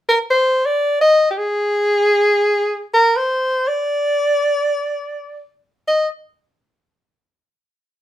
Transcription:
0.09 0.19 A#4 medium
0.31 0.67 C5 medium
0.66 1.01 D5 medium
1.01 1.27 D#5 loud
1.31 1.39 G4 medium
1.38 2.83 G#4 loud
2.94 3.18 A#4 loud
3.17 3.70 C5 medium
3.68 5.50 D5 medium
5.88 6.09 D#5 medium

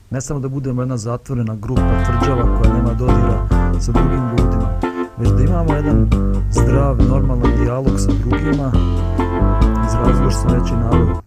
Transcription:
1.76 2.39 F1 loud
1.76 2.03 F2 medium
1.76 2.38 F3 loud
1.76 2.38 A3 loud
1.76 2.38 C4 loud
1.76 kick medium
1.76 closed hi-hat medium
1.98 closed hi-hat medium
2.20 2.39 C4 medium
2.20 2.40 F4 medium
2.20 2.40 A4 medium
2.20 closed hi-hat medium
2.42 2.64 G1 medium
2.42 2.56 G2 medium
2.42 2.60 A3 medium
2.42 2.60 C4 medium
2.42 2.60 F4 medium
2.64 3.04 A1 medium
2.64 2.90 A2 medium
2.64 2.82 C4 medium
2.64 2.82 F4 medium
2.64 2.81 A4 medium
2.64 kick medium
2.64 cross-stick loud
2.64 closed hi-hat medium
2.86 closed hi-hat medium
3.07 3.48 G1 loud
3.07 3.34 G2 medium
3.07 3.43 A3 medium
3.07 3.26 C4 medium
3.07 3.43 C4 medium
3.07 3.43 F4 medium
3.07 3.27 F4 medium
3.07 3.27 A4 medium
3.07 cross-stick medium
3.07 closed hi-hat medium
3.30 closed hi-hat soft
3.51 3.91 F1 medium
3.51 3.77 F2 medium
3.51 3.69 G3 medium
3.51 3.68 A#3 medium
3.51 3.68 D4 medium
3.51 kick loud
3.51 closed hi-hat medium
3.73 muted clean electric guitar stroke soft
3.73 closed hi-hat soft
3.94 4.14 E1 medium
3.94 4.08 E2 medium
3.94 4.78 F3 medium
3.94 4.78 A3 medium
3.94 4.78 C4 medium
3.94 4.13 C4 medium
3.94 4.14 F4 medium
3.94 4.14 A4 medium
3.94 closed hi-hat medium
4.17 closed hi-hat soft
4.38 4.78 F1 medium
4.38 4.64 F2 medium
4.38 kick loud
4.38 cross-stick loud
4.38 closed hi-hat medium
4.60 closed hi-hat soft
4.82 5.01 C4 medium
4.82 5.01 F4 medium
4.82 5.01 A4 loud
4.82 closed hi-hat medium
5.03 closed hi-hat soft
5.25 5.87 G1 loud
5.25 5.51 G2 medium
5.25 kick loud
5.25 closed hi-hat loud
5.47 closed hi-hat medium
5.68 5.87 D4 medium
5.68 5.88 G4 medium
5.68 5.88 A#4 medium
5.68 closed hi-hat medium
5.90 6.11 A1 medium
5.90 6.03 A2 medium
5.90 closed hi-hat soft
6.12 6.52 G1 medium
6.12 6.38 G2 medium
6.12 kick loud
6.12 cross-stick loud
6.12 closed hi-hat medium
6.34 closed hi-hat soft
6.56 6.96 A#1 medium
6.56 6.82 A#2 medium
6.56 6.75 D4 medium
6.56 6.75 G4 medium
6.56 6.75 A#4 medium
6.56 closed hi-hat medium
6.99 7.39 G1 medium
6.99 7.25 G2 medium
6.99 kick loud
6.99 snare medium
7.43 7.64 A#1 medium
7.43 7.56 A#2 medium
7.43 7.62 D4 medium
7.43 7.62 G4 loud
7.43 7.62 A#4 medium
7.43 snare medium
7.66 muted clean electric guitar stroke medium
7.86 8.70 G1 medium
7.86 8.13 G2 medium
7.86 kick loud
7.86 snare medium
8.09 snare medium
8.31 8.49 D4 medium
8.31 8.50 G4 medium
8.31 8.50 A#4 loud
8.31 floor tom loud
8.52 snare medium
8.73 9.36 F1 loud
8.73 8.99 F2 medium
8.73 11.20 A3 medium
8.73 11.20 C4 medium
8.73 11.20 E4 medium
8.73 kick medium
8.73 crash medium
8.97 closed hi-hat medium
9.18 9.36 C4 medium
9.18 9.37 F4 medium
9.18 9.37 A4 medium
9.18 closed hi-hat medium
9.39 9.62 G1 medium
9.39 9.52 G2 medium
9.61 10.01 A1 medium
9.61 9.87 A2 medium
9.61 kick loud
9.61 cross-stick loud
9.61 closed hi-hat medium
9.83 closed hi-hat medium
10.04 10.45 G1 loud
10.04 10.30 G2 medium
10.04 10.23 C4 medium
10.04 10.24 F4 medium
10.04 10.24 A4 medium
10.04 closed hi-hat medium
10.28 muted clean electric guitar stroke soft
10.47 10.88 F1 medium
10.47 10.74 F2 medium
10.47 kick loud
10.47 closed hi-hat medium
10.71 muted clean electric guitar stroke soft
10.71 closed hi-hat soft
10.92 11.12 E1 medium
10.92 11.05 E2 medium
10.92 11.10 C4 medium
10.92 11.11 F4 medium
10.92 11.11 A4 medium
10.92 closed hi-hat medium
11.15 closed hi-hat soft

